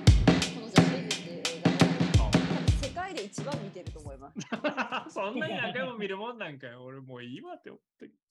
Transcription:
0, 0, Header, 1, 2, 480
1, 0, Start_track
1, 0, Tempo, 689655
1, 49, Time_signature, 4, 2, 24, 8
1, 5573, End_track
2, 0, Start_track
2, 0, Title_t, "Drums"
2, 50, Note_on_c, 9, 36, 102
2, 50, Note_on_c, 9, 42, 93
2, 119, Note_off_c, 9, 42, 0
2, 120, Note_off_c, 9, 36, 0
2, 192, Note_on_c, 9, 38, 59
2, 261, Note_off_c, 9, 38, 0
2, 292, Note_on_c, 9, 42, 69
2, 361, Note_off_c, 9, 42, 0
2, 529, Note_on_c, 9, 42, 91
2, 540, Note_on_c, 9, 38, 116
2, 599, Note_off_c, 9, 42, 0
2, 609, Note_off_c, 9, 38, 0
2, 770, Note_on_c, 9, 42, 72
2, 840, Note_off_c, 9, 42, 0
2, 1009, Note_on_c, 9, 42, 84
2, 1078, Note_off_c, 9, 42, 0
2, 1150, Note_on_c, 9, 38, 45
2, 1220, Note_off_c, 9, 38, 0
2, 1250, Note_on_c, 9, 42, 75
2, 1261, Note_on_c, 9, 38, 109
2, 1320, Note_off_c, 9, 42, 0
2, 1330, Note_off_c, 9, 38, 0
2, 1392, Note_on_c, 9, 38, 36
2, 1462, Note_off_c, 9, 38, 0
2, 1490, Note_on_c, 9, 36, 95
2, 1490, Note_on_c, 9, 42, 68
2, 1559, Note_off_c, 9, 42, 0
2, 1560, Note_off_c, 9, 36, 0
2, 1620, Note_on_c, 9, 42, 72
2, 1631, Note_on_c, 9, 38, 100
2, 1690, Note_off_c, 9, 42, 0
2, 1700, Note_off_c, 9, 38, 0
2, 1742, Note_on_c, 9, 38, 34
2, 1811, Note_off_c, 9, 38, 0
2, 1862, Note_on_c, 9, 36, 91
2, 1863, Note_on_c, 9, 42, 63
2, 1932, Note_off_c, 9, 36, 0
2, 1933, Note_off_c, 9, 42, 0
2, 1970, Note_on_c, 9, 42, 62
2, 2039, Note_off_c, 9, 42, 0
2, 2208, Note_on_c, 9, 42, 84
2, 2278, Note_off_c, 9, 42, 0
2, 2351, Note_on_c, 9, 38, 38
2, 2421, Note_off_c, 9, 38, 0
2, 2449, Note_on_c, 9, 42, 95
2, 2459, Note_on_c, 9, 38, 120
2, 2518, Note_off_c, 9, 42, 0
2, 2529, Note_off_c, 9, 38, 0
2, 2690, Note_on_c, 9, 36, 98
2, 2691, Note_on_c, 9, 42, 67
2, 2760, Note_off_c, 9, 36, 0
2, 2760, Note_off_c, 9, 42, 0
2, 2822, Note_on_c, 9, 36, 86
2, 2892, Note_off_c, 9, 36, 0
2, 3171, Note_on_c, 9, 42, 67
2, 3182, Note_on_c, 9, 38, 54
2, 3241, Note_off_c, 9, 42, 0
2, 3251, Note_off_c, 9, 38, 0
2, 3410, Note_on_c, 9, 42, 73
2, 3421, Note_on_c, 9, 38, 97
2, 3477, Note_off_c, 9, 42, 0
2, 3477, Note_on_c, 9, 42, 71
2, 3488, Note_off_c, 9, 38, 0
2, 3488, Note_on_c, 9, 38, 102
2, 3543, Note_off_c, 9, 42, 0
2, 3543, Note_on_c, 9, 42, 68
2, 3554, Note_off_c, 9, 38, 0
2, 3554, Note_on_c, 9, 38, 92
2, 3596, Note_off_c, 9, 42, 0
2, 3596, Note_on_c, 9, 42, 66
2, 3606, Note_off_c, 9, 38, 0
2, 3606, Note_on_c, 9, 38, 84
2, 3652, Note_off_c, 9, 42, 0
2, 3652, Note_on_c, 9, 42, 65
2, 3662, Note_off_c, 9, 38, 0
2, 3662, Note_on_c, 9, 38, 85
2, 3717, Note_off_c, 9, 42, 0
2, 3717, Note_on_c, 9, 42, 67
2, 3727, Note_off_c, 9, 38, 0
2, 3727, Note_on_c, 9, 38, 83
2, 3783, Note_off_c, 9, 42, 0
2, 3783, Note_on_c, 9, 42, 69
2, 3793, Note_off_c, 9, 38, 0
2, 3793, Note_on_c, 9, 38, 92
2, 3837, Note_off_c, 9, 42, 0
2, 3837, Note_on_c, 9, 42, 70
2, 3847, Note_off_c, 9, 38, 0
2, 3847, Note_on_c, 9, 38, 85
2, 3906, Note_off_c, 9, 42, 0
2, 3917, Note_off_c, 9, 38, 0
2, 5573, End_track
0, 0, End_of_file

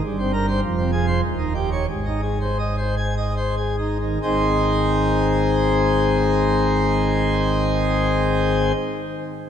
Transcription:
0, 0, Header, 1, 2, 480
1, 0, Start_track
1, 0, Key_signature, -4, "major"
1, 0, Tempo, 595829
1, 31, Time_signature, 3, 2, 24, 8
1, 992, Tempo, 655022
1, 1472, Tempo, 709220
1, 1952, Tempo, 770218
1, 2432, Tempo, 853485
1, 2912, Tempo, 887574
1, 5763, End_track
2, 0, Start_track
2, 0, Title_t, "Pipe organ"
2, 0, Program_c, 0, 19
2, 37, Note_on_c, 0, 31, 103
2, 37, Note_on_c, 0, 43, 99
2, 152, Note_on_c, 0, 60, 89
2, 253, Note_off_c, 0, 60, 0
2, 266, Note_on_c, 0, 70, 82
2, 369, Note_off_c, 0, 70, 0
2, 382, Note_on_c, 0, 72, 110
2, 482, Note_off_c, 0, 72, 0
2, 488, Note_off_c, 0, 43, 0
2, 489, Note_off_c, 0, 31, 0
2, 503, Note_on_c, 0, 29, 100
2, 503, Note_on_c, 0, 41, 100
2, 623, Note_on_c, 0, 60, 72
2, 731, Note_off_c, 0, 60, 0
2, 741, Note_on_c, 0, 68, 75
2, 853, Note_off_c, 0, 68, 0
2, 861, Note_on_c, 0, 72, 99
2, 970, Note_off_c, 0, 72, 0
2, 979, Note_off_c, 0, 29, 0
2, 979, Note_off_c, 0, 41, 0
2, 985, Note_on_c, 0, 39, 88
2, 987, Note_on_c, 0, 27, 94
2, 1104, Note_on_c, 0, 63, 64
2, 1212, Note_off_c, 0, 63, 0
2, 1221, Note_on_c, 0, 67, 67
2, 1332, Note_off_c, 0, 67, 0
2, 1345, Note_on_c, 0, 73, 98
2, 1452, Note_off_c, 0, 73, 0
2, 1454, Note_off_c, 0, 39, 0
2, 1455, Note_off_c, 0, 27, 0
2, 1467, Note_on_c, 0, 32, 94
2, 1467, Note_on_c, 0, 44, 89
2, 1584, Note_on_c, 0, 63, 69
2, 1692, Note_off_c, 0, 63, 0
2, 1698, Note_on_c, 0, 68, 73
2, 1810, Note_off_c, 0, 68, 0
2, 1827, Note_on_c, 0, 72, 72
2, 1937, Note_off_c, 0, 72, 0
2, 1947, Note_on_c, 0, 75, 67
2, 2053, Note_off_c, 0, 75, 0
2, 2064, Note_on_c, 0, 72, 75
2, 2171, Note_off_c, 0, 72, 0
2, 2186, Note_on_c, 0, 80, 95
2, 2294, Note_off_c, 0, 80, 0
2, 2310, Note_on_c, 0, 75, 79
2, 2420, Note_off_c, 0, 75, 0
2, 2433, Note_on_c, 0, 72, 76
2, 2536, Note_off_c, 0, 72, 0
2, 2547, Note_on_c, 0, 68, 62
2, 2653, Note_off_c, 0, 68, 0
2, 2667, Note_on_c, 0, 63, 60
2, 2775, Note_off_c, 0, 63, 0
2, 2788, Note_on_c, 0, 51, 60
2, 2888, Note_off_c, 0, 32, 0
2, 2888, Note_off_c, 0, 44, 0
2, 2894, Note_off_c, 0, 51, 0
2, 2913, Note_on_c, 0, 32, 71
2, 2914, Note_on_c, 0, 51, 64
2, 2914, Note_on_c, 0, 60, 58
2, 2914, Note_on_c, 0, 63, 64
2, 2915, Note_on_c, 0, 44, 74
2, 2915, Note_on_c, 0, 68, 64
2, 2916, Note_on_c, 0, 72, 58
2, 5344, Note_off_c, 0, 32, 0
2, 5345, Note_off_c, 0, 51, 0
2, 5345, Note_off_c, 0, 63, 0
2, 5346, Note_off_c, 0, 44, 0
2, 5346, Note_off_c, 0, 60, 0
2, 5346, Note_off_c, 0, 68, 0
2, 5347, Note_off_c, 0, 72, 0
2, 5763, End_track
0, 0, End_of_file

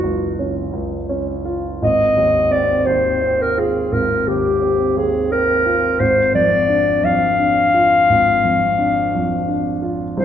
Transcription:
0, 0, Header, 1, 3, 480
1, 0, Start_track
1, 0, Tempo, 714286
1, 1219, Time_signature, 12, 3, 24, 8
1, 1220, Tempo, 696864
1, 7024, End_track
2, 0, Start_track
2, 0, Title_t, "Clarinet"
2, 0, Program_c, 0, 71
2, 0, Note_on_c, 0, 66, 51
2, 263, Note_off_c, 0, 66, 0
2, 1232, Note_on_c, 0, 75, 69
2, 1704, Note_on_c, 0, 74, 64
2, 1715, Note_off_c, 0, 75, 0
2, 1940, Note_on_c, 0, 72, 61
2, 1950, Note_off_c, 0, 74, 0
2, 2321, Note_on_c, 0, 70, 53
2, 2332, Note_off_c, 0, 72, 0
2, 2442, Note_on_c, 0, 68, 54
2, 2452, Note_off_c, 0, 70, 0
2, 2671, Note_on_c, 0, 70, 55
2, 2682, Note_off_c, 0, 68, 0
2, 2915, Note_on_c, 0, 67, 60
2, 2925, Note_off_c, 0, 70, 0
2, 3393, Note_on_c, 0, 68, 51
2, 3404, Note_off_c, 0, 67, 0
2, 3627, Note_off_c, 0, 68, 0
2, 3632, Note_on_c, 0, 70, 68
2, 4099, Note_on_c, 0, 72, 63
2, 4109, Note_off_c, 0, 70, 0
2, 4338, Note_off_c, 0, 72, 0
2, 4342, Note_on_c, 0, 74, 69
2, 4823, Note_on_c, 0, 77, 73
2, 4833, Note_off_c, 0, 74, 0
2, 6796, Note_off_c, 0, 77, 0
2, 6975, Note_on_c, 0, 72, 60
2, 7024, Note_off_c, 0, 72, 0
2, 7024, End_track
3, 0, Start_track
3, 0, Title_t, "Grand piano"
3, 0, Program_c, 1, 0
3, 0, Control_c, 1, 64, 127
3, 0, Note_on_c, 1, 30, 35
3, 0, Note_on_c, 1, 37, 31
3, 0, Note_on_c, 1, 61, 32
3, 0, Note_on_c, 1, 65, 29
3, 26, Note_off_c, 1, 37, 0
3, 26, Note_on_c, 1, 37, 30
3, 263, Note_off_c, 1, 61, 0
3, 263, Note_on_c, 1, 61, 35
3, 399, Note_off_c, 1, 37, 0
3, 491, Note_on_c, 1, 37, 35
3, 636, Note_off_c, 1, 61, 0
3, 735, Note_on_c, 1, 61, 37
3, 877, Note_off_c, 1, 37, 0
3, 976, Note_off_c, 1, 65, 0
3, 976, Note_on_c, 1, 65, 36
3, 1125, Note_off_c, 1, 61, 0
3, 1197, Note_off_c, 1, 30, 0
3, 1219, Note_off_c, 1, 65, 0
3, 1228, Note_on_c, 1, 32, 45
3, 1229, Control_c, 1, 64, 0
3, 1334, Control_c, 1, 64, 127
3, 1462, Note_on_c, 1, 39, 36
3, 1699, Note_on_c, 1, 60, 34
3, 1843, Note_off_c, 1, 39, 0
3, 1944, Note_on_c, 1, 39, 36
3, 2084, Note_off_c, 1, 60, 0
3, 2188, Note_on_c, 1, 60, 34
3, 2331, Note_off_c, 1, 39, 0
3, 2434, Note_on_c, 1, 65, 36
3, 2571, Note_off_c, 1, 60, 0
3, 2641, Note_off_c, 1, 32, 0
3, 2670, Note_on_c, 1, 32, 40
3, 2812, Note_off_c, 1, 65, 0
3, 2913, Note_on_c, 1, 39, 33
3, 3152, Note_on_c, 1, 60, 36
3, 3296, Note_off_c, 1, 39, 0
3, 3391, Note_on_c, 1, 39, 38
3, 3534, Note_off_c, 1, 60, 0
3, 3634, Note_on_c, 1, 60, 36
3, 3772, Note_off_c, 1, 39, 0
3, 3868, Note_on_c, 1, 65, 38
3, 4011, Note_off_c, 1, 60, 0
3, 4078, Note_off_c, 1, 32, 0
3, 4103, Note_on_c, 1, 32, 44
3, 4104, Note_off_c, 1, 65, 0
3, 4114, Control_c, 1, 64, 0
3, 4228, Control_c, 1, 64, 127
3, 4337, Note_on_c, 1, 41, 36
3, 4576, Note_on_c, 1, 62, 36
3, 4724, Note_off_c, 1, 41, 0
3, 4815, Note_on_c, 1, 41, 36
3, 4964, Note_off_c, 1, 62, 0
3, 5063, Note_on_c, 1, 62, 36
3, 5205, Note_off_c, 1, 41, 0
3, 5303, Note_on_c, 1, 65, 37
3, 5447, Note_off_c, 1, 62, 0
3, 5515, Note_off_c, 1, 32, 0
3, 5548, Note_on_c, 1, 32, 38
3, 5684, Note_off_c, 1, 65, 0
3, 5783, Note_on_c, 1, 41, 33
3, 6023, Note_on_c, 1, 62, 34
3, 6164, Note_off_c, 1, 41, 0
3, 6271, Note_on_c, 1, 41, 36
3, 6406, Note_off_c, 1, 62, 0
3, 6498, Note_on_c, 1, 62, 36
3, 6649, Note_off_c, 1, 41, 0
3, 6736, Note_on_c, 1, 65, 36
3, 6880, Note_off_c, 1, 62, 0
3, 6952, Note_off_c, 1, 32, 0
3, 6975, Note_off_c, 1, 65, 0
3, 6975, Note_on_c, 1, 36, 43
3, 6986, Control_c, 1, 64, 0
3, 7024, Note_off_c, 1, 36, 0
3, 7024, End_track
0, 0, End_of_file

